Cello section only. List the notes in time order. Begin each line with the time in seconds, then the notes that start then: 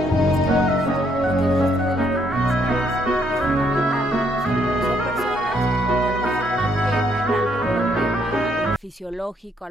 0.11 F#2
1.24 F#2
2.34 B2
3.40 C#3
4.46 B2
5.53 B2
6.58 G#2
7.62 A#2
8.65 G#2